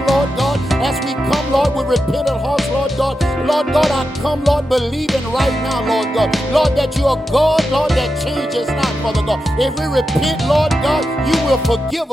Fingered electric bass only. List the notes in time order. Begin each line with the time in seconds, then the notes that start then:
0.09 C2
0.40 A#1
0.71 C2
1.18 C2
1.65 C2
1.96 C2
2.27 C2
2.58 C2
2.90 C2
3.21 F1
3.68 F1
3.84 F1
4.15 F1
4.46 F1
4.78 F1
5.09 F1
5.40 A1
6.18 A1
6.34 A1
6.65 A1
6.96 A1
7.27 A1
7.59 A1
7.90 D2
8.68 D2
8.84 D2
9.15 D2
9.46 D2
9.77 D2
10.09 D2
10.40 D2
10.71 C2
11.18 C2
11.34 C2
11.65 C2